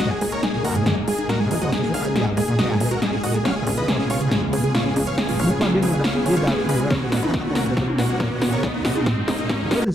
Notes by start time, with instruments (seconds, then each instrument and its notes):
0.00 analog synth pad G#3 A#3 D#4, riser
0.11 supersaw synth G#4
0.21 analog synth bass G#1, synth arpeggio sound G#3, supersaw synth G#4, open hi-hat
0.32 supersaw synth A#4 C#5, closed hi-hat
0.43 synth arpeggio sound D#4, supersaw synth G#4, snare, closed hi-hat
0.54 synth arpeggio sound G#3, supersaw synth G#4
0.64 analog synth bass D#2, supersaw synth F#4 A#4, open hi-hat
0.75 synth arpeggio sound G#2, supersaw synth G#4, closed hi-hat
0.86 synth arpeggio sound D#3, supersaw synth G#4, snare, closed hi-hat
1.07 analog synth bass G#1, synth arpeggio sound G#3, supersaw synth G#4, open hi-hat
1.18 synth arpeggio sound D#4, supersaw synth G#4, closed hi-hat
1.29 supersaw synth F#4 A#4, snare, closed hi-hat
1.40 synth arpeggio sound G#3, supersaw synth G#4
1.51 analog synth bass G#1, synth arpeggio sound G#3, supersaw synth G#4, open hi-hat
1.61 supersaw synth F#4 D#5, closed hi-hat
1.72 synth arpeggio sound G#3, supersaw synth G#4, snare, closed hi-hat
1.83 synth arpeggio sound A#3, supersaw synth G#4
1.94 analog synth bass G#1, supersaw synth G#4 F5, open hi-hat
2.05 supersaw synth G#4, synth arpeggio sound G#4, closed hi-hat
2.16 synth arpeggio sound A#3, supersaw synth G#4, snare, closed hi-hat
2.37 analog synth bass D#2, synth arpeggio sound G#3, supersaw synth G#4, open hi-hat
2.48 synth arpeggio sound A#3, supersaw synth G#4, closed hi-hat
2.59 supersaw synth F#4 D#5, snare, closed hi-hat
2.69 synth arpeggio sound F#3, supersaw synth G#4
2.80 analog synth bass G#1, synth arpeggio sound A#3, supersaw synth G#4, open hi-hat
2.91 supersaw synth F#4 A#4, closed hi-hat
3.02 synth arpeggio sound G#3, supersaw synth G#4, snare, closed hi-hat
3.13 synth arpeggio sound C#4, supersaw synth G#4
3.23 analog synth bass G#1, supersaw synth F#4 D#5, open hi-hat
3.34 synth arpeggio sound A#3, supersaw synth G#4, closed hi-hat
3.45 analog synth pad C#3 B3 F4, synth arpeggio sound C#4, supersaw synth C#5 F5, snare, closed hi-hat
3.56 supersaw synth G#4
3.67 analog synth bass C#2, synth arpeggio sound C#4, supersaw synth G#4, open hi-hat
3.77 supersaw synth B4 D#5, closed hi-hat
3.88 synth arpeggio sound G#4, supersaw synth G#4, snare, closed hi-hat
3.99 synth arpeggio sound C#4, supersaw synth G#4
4.10 analog synth bass G#1, supersaw synth F4 C#5, open hi-hat
4.21 synth arpeggio sound C#3, supersaw synth G#4, closed hi-hat
4.31 synth arpeggio sound G#3, supersaw synth G#4, snare, closed hi-hat
4.53 analog synth bass C#2, synth arpeggio sound C#4, supersaw synth G#4, open hi-hat
4.64 synth arpeggio sound G#4, supersaw synth G#4, closed hi-hat
4.75 supersaw synth F4 C#5, snare, closed hi-hat
4.85 synth arpeggio sound C#4, supersaw synth G#4
4.96 analog synth bass C#2, synth arpeggio sound C#4, supersaw synth G#4, open hi-hat
5.07 supersaw synth C#5 F5, closed hi-hat
5.18 synth arpeggio sound C#4, supersaw synth G#4, snare, closed hi-hat
5.28 synth arpeggio sound F4, supersaw synth G#4, open hi-hat
5.39 analog synth bass C#2, supersaw synth C#5 F5, open hi-hat
5.50 supersaw synth G#4, synth arpeggio sound C#5, closed hi-hat
5.61 synth arpeggio sound F4, supersaw synth G#4, snare, closed hi-hat
5.82 analog synth bass G#1, synth arpeggio sound C#4, supersaw synth G#4, open hi-hat
5.93 synth arpeggio sound D#4, supersaw synth G#4, closed hi-hat
6.04 supersaw synth C#5 F5, snare, closed hi-hat
6.15 synth arpeggio sound B3, supersaw synth G#4
6.26 analog synth bass G#1, supersaw synth G#4, synth arpeggio sound C#5, open hi-hat
6.37 supersaw synth F4 C#5, closed hi-hat
6.47 synth arpeggio sound F4, supersaw synth G#4, snare, closed hi-hat
6.58 synth arpeggio sound G#4, supersaw synth G#4
6.69 analog synth bass C#2, supersaw synth G#4 B4, open hi-hat
6.80 synth arpeggio sound F4, supersaw synth G#4, closed hi-hat
6.90 analog synth pad D#3 C#4, synth arpeggio sound B3, supersaw synth A#4 C#5, kick, snare, closed hi-hat
7.01 supersaw synth F#4
7.12 analog synth bass B1, synth arpeggio sound B3, supersaw synth F#4, snare, open hi-hat
7.23 supersaw synth D#4 B4, closed hi-hat, mid tom
7.34 supersaw synth F#4, synth arpeggio sound F#4, kick, snare, closed hi-hat
7.44 synth arpeggio sound B3, supersaw synth F#4, mid tom
7.55 analog synth bass F#1, supersaw synth F#4 A#4, snare, open hi-hat
7.66 synth arpeggio sound B2, supersaw synth F#4, closed hi-hat
7.77 synth arpeggio sound F#3, supersaw synth F#4, kick, snare, closed hi-hat
7.88 mid tom
7.98 analog synth bass B1, synth arpeggio sound B3, supersaw synth F#4, snare, open hi-hat
8.09 synth arpeggio sound F#4, supersaw synth F#4, closed hi-hat
8.20 supersaw synth F#4 A#4, kick, snare, closed hi-hat
8.31 synth arpeggio sound B3, supersaw synth F#4
8.41 analog synth bass B1, synth arpeggio sound B3, supersaw synth F#4, snare, open hi-hat
8.52 supersaw synth A#4 C#5, closed hi-hat
8.63 analog synth pad G#3 A#3 D#4, synth arpeggio sound G#3, supersaw synth D#4, kick, snare, closed hi-hat
8.74 synth arpeggio sound A#3, supersaw synth D#4
8.85 analog synth bass G#1, supersaw synth F#4 D#5, snare, open hi-hat
8.95 supersaw synth D#4, synth arpeggio sound G#4, closed hi-hat, mid tom
9.06 synth arpeggio sound A#3, kick, snare, closed hi-hat
9.28 analog synth bass D#2, synth arpeggio sound G#3, supersaw synth D#4, kick, snare, open hi-hat
9.38 synth arpeggio sound A#3, supersaw synth D#4, closed hi-hat
9.49 supersaw synth A#4 C#5, kick, snare, closed hi-hat
9.60 synth arpeggio sound F#3, supersaw synth D#4
9.71 analog synth bass G#1, synth arpeggio sound A#3, supersaw synth D#4, snare, open hi-hat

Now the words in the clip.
cek. Itu aneh lah. Hmm. Karena prosesnya panjang sampai akhirnya Pak SBY datang itu prosesnya panjang. Hmm. Iya, iya. Lupa dia mau da- dia dat beneran udah datang atau benar-benar udah mau datang banget gitu. Hmm. Pokoknya udah